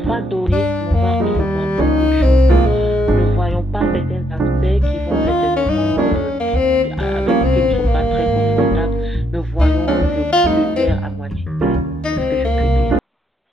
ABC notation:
X:1
M:3/4
L:1/16
Q:"Swing" 1/4=138
K:Bbmix
V:1 name="Tenor saxophone"
z4 D4 B,2 A,2 | G,4 E4 C2 B,2 | A,6 z6 | z8 D2 E2 |
F2 _D2 E2 =D2 _D2 B,2 | C2 E,2 G,2 B,2 C2 _C2 | B,12 | z4 E2 _D2 =D2 F2 |
E2 C2 z8 | z2 E2 C2 B,6 |]
V:2 name="Upright piano"
d z8 z3 | z12 | z12 | z12 |
z12 | z12 | z12 | z12 |
z12 | z12 |]
V:3 name="Upright piano"
[F,A,CD]2 z8 [F,G,B,E]2 | z4 [F,G,B,_D]2 z4 [F,A,CF]2 | z4 [F,A,CD]2 z4 [F,A,CD]2 | z4 [F,A,CD]2 z4 [F,G,B,_D]2 |
z6 [F,G,B,_D]2 z4 | z6 [F,G,B,_D]2 z4 | z6 [F,G,B,_D]2 z4 | z6 [F,A,CD]2 z4 |
[G,=A,CE]2 z8 [G,B,_DF]2 | z8 z2 [A,CDF]2 |]
V:4 name="Upright bass" clef=bass
B,,4 G,,4 F,,4 | E,,4 _D,,4 C,,4 | B,,,4 A,,,4 G,,,4 | F,,,4 C,,4 D,,4 |
E,,4 G,,2 z2 F,,4 | E,,4 _D,,2 z2 (3C,,2 B,,,2 G,,,2 | (3B,,,2 G,,,2 E,,,2 A,,,4 G,,,4 | B,,,4 D,,4 E,,4 |
F,,4 G,,4 (3F,,2 E,,2 C,,2 | E,,4 _D,,4 (3C,,2 B,,,2 G,,,2 |]